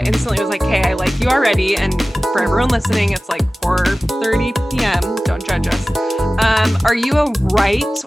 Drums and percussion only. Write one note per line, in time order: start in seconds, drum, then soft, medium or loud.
0.05 closed hi-hat medium
0.05 shaker soft
0.14 snare loud
0.14 shaker soft
0.29 closed hi-hat soft
0.29 shaker soft
0.37 closed hi-hat loud
0.37 shaker medium
0.52 closed hi-hat medium
0.52 shaker soft
0.60 shaker soft
0.75 shaker soft
0.84 kick loud
0.84 closed hi-hat loud
0.84 high woodblock medium
0.84 shaker medium
0.98 closed hi-hat medium
0.98 shaker soft
1.07 snare loud
1.07 shaker soft
1.22 kick loud
1.22 closed hi-hat medium
1.22 shaker soft
1.30 closed hi-hat loud
1.30 shaker medium
1.45 cross-stick medium
1.45 closed hi-hat medium
1.45 shaker soft
1.53 kick loud
1.53 shaker soft
1.68 closed hi-hat soft
1.68 shaker soft
1.77 cross-stick medium
1.77 closed hi-hat loud
1.77 shaker medium
1.92 closed hi-hat medium
1.92 shaker soft
2.00 snare loud
2.00 shaker soft
2.15 closed hi-hat soft
2.15 high woodblock medium
2.15 shaker soft
2.23 closed hi-hat loud
2.23 shaker medium
2.38 closed hi-hat medium
2.38 shaker soft
2.46 shaker soft
2.61 shaker soft
2.70 kick loud
2.70 closed hi-hat loud
2.70 shaker medium
2.85 closed hi-hat medium
2.85 high woodblock medium
2.85 shaker soft
2.93 snare loud
2.93 shaker soft
3.08 closed hi-hat medium
3.08 shaker soft
3.16 closed hi-hat loud
3.16 shaker medium
3.31 cross-stick medium
3.31 closed hi-hat medium
3.31 high woodblock medium
3.31 shaker soft
3.39 kick loud
3.39 shaker soft
3.54 closed hi-hat soft
3.54 shaker soft
3.63 cross-stick medium
3.63 closed hi-hat loud
3.63 shaker medium
3.78 closed hi-hat medium
3.78 shaker soft
3.86 snare loud
3.86 shaker soft
4.01 closed hi-hat soft
4.01 shaker soft
4.09 closed hi-hat loud
4.09 shaker medium
4.24 closed hi-hat medium
4.24 shaker soft
4.33 shaker soft
4.47 shaker soft
4.56 kick loud
4.56 closed hi-hat loud
4.56 high woodblock medium
4.56 shaker medium
4.71 closed hi-hat medium
4.71 shaker soft
4.79 snare loud
4.79 shaker soft
4.94 kick loud
4.94 closed hi-hat medium
4.94 high woodblock medium
4.94 shaker soft
5.02 closed hi-hat loud
5.02 shaker medium
5.17 cross-stick medium
5.17 closed hi-hat medium
5.17 shaker soft
5.25 kick loud
5.25 shaker soft
5.41 closed hi-hat soft
5.41 shaker soft
5.49 cross-stick medium
5.49 closed hi-hat loud
5.49 shaker medium
5.64 closed hi-hat medium
5.64 shaker soft
5.72 snare loud
5.72 shaker soft
5.87 closed hi-hat soft
5.87 high woodblock medium
5.87 shaker soft
5.95 closed hi-hat loud
5.95 shaker medium
6.10 closed hi-hat medium
6.10 shaker soft
6.19 shaker soft
6.34 shaker soft
6.42 kick loud
6.42 closed hi-hat loud
6.42 shaker medium
6.57 closed hi-hat medium
6.57 high woodblock medium
6.57 shaker soft
6.65 snare loud
6.65 shaker soft
6.80 closed hi-hat medium
6.80 shaker soft
6.88 closed hi-hat loud
6.88 shaker medium
7.03 cross-stick medium
7.03 closed hi-hat medium
7.03 high woodblock medium
7.03 shaker soft
7.12 kick loud
7.12 shaker soft
7.26 closed hi-hat soft
7.26 shaker soft
7.35 cross-stick medium
7.35 closed hi-hat loud
7.35 shaker medium
7.50 closed hi-hat medium
7.50 shaker soft
7.58 snare loud
7.58 shaker soft
7.73 closed hi-hat soft
7.73 shaker soft
7.81 closed hi-hat loud
7.81 shaker medium
7.96 closed hi-hat medium
7.96 shaker soft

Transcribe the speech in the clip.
instantly was like, Okay, I like you already. And for everyone listening, it's like 4 30 p.m. Don't judge us. Um, are you a right